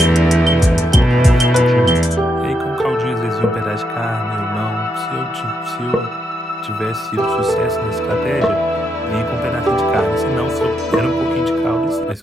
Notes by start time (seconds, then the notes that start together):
Already playing: E2 D3 E3 A3 D4 E4 G6
0.00 closed hi-hat, cabasa, claves
0.16 closed hi-hat
0.31 A3, closed hi-hat, cabasa
0.47 claves
0.62 A3, kick, closed hi-hat, cabasa
0.78 closed hi-hat, cabasa
0.93 B2 E3, kick, closed hi-hat, cabasa, claves
1.24 E4, kick, closed hi-hat, cabasa
1.40 closed hi-hat, cabasa, claves
1.54 A3 B4, closed hi-hat, cabasa
1.87 E2 D4, cabasa, claves
1.95 cabasa
2.03 closed hi-hat, cabasa
2.11 cabasa
2.17 E3 G3 G4 F#5 E6
2.42 cabasa
2.46 cabasa
2.50 cabasa
2.80 A4
3.44 cross-stick
5.00 cabasa
5.94 cross-stick
6.88 cabasa
7.17 E2 D3 E3 A3 E4 G4
7.48 A3 A4
7.81 A3
8.11 D4 B4
8.41 E3 E5, cross-stick
8.75 E4
9.06 A3
9.38 D4
9.66 E3 E4 G4 B4
9.98 A3 A4
10.31 A3
10.61 C4 A4
10.78 D4
10.92 E3 E4, cross-stick
11.25 E4
11.56 A3
11.88 D4, cabasa